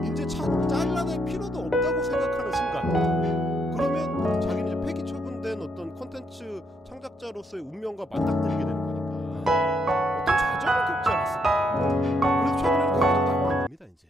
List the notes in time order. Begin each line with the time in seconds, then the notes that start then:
Already playing: E2 G#3 C#4 D#4 F#4 B5
0.43 B1 F#3
0.48 C#4 D#4
0.55 F#4
1.72 B4
2.13 C#5
2.53 G#5
2.83 E2 F#3
2.89 B3 E4
2.94 G#4 F#5
3.79 C#5
4.13 F#2 F#3
4.18 A3 C#4
4.24 A4 D#5
8.14 F#2 D#3
8.19 A3 C#4
8.23 A4
9.46 B4 E5 G#5 B5
9.87 C#5 F#5 A5 C#6
10.27 G#5 C#6 E6 G#6
10.66 F#5 B5 D#6 F#6
11.06 E5 A5 C#6 E6
11.45 D#5 G#5 B5 D#6
11.74 F#2 C#3
11.79 B3 C#4
11.84 G#4
12.22 C#5 F#5 A5 C#6
12.64 B4 E5 G#5 B5
12.91 F#2 C#3
12.96 B3 C#4
13.01 G#4 C#5 F#5 A5 C#6
13.41 C#5 B5
13.48 C#6 G#6